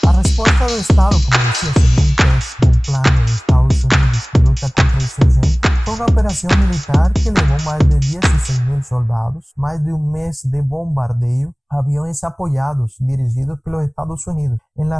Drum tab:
CC |----------------|x---------------|----------------|----------------|
RD |x-x---x-x-x-x-x-|----------------|----------------|----------------|
HH |xxoxxxoxxxoxxxox|x-oxxxoxxxoxxxox|x-oxxxoxxxoxxxox|x-oxxxoxxxoxxxox|
TB |x-xx--xx--xxx-xx|----------------|----------------|----------------|
CP |----x-------x---|----x-------x---|----x-------x---|----x-------x---|
BD |o-o-o---o-o-----|o-o-o---o---o---|o-o-o---o---o---|o-o-o---o---o---|

CC |----------------|----------------|----------------|
RD |----------------|----------------|----------------|
HH |xxoxxxoxxxoxxxox|----------------|----------------|
TB |----------------|----------------|----------------|
CP |----x-------x---|----------------|----------------|
BD |o-o-o---o---o---|----------------|----------------|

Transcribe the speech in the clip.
A resposta do Estado, como decía, se dio un test, un plano de Estados Unidos de luta contra insurgente, foi uma operação militar que levou mais de 16 mil soldados, mais de un mes de bombardeo aviones apoyados dirigidos por los Estados Unidos en la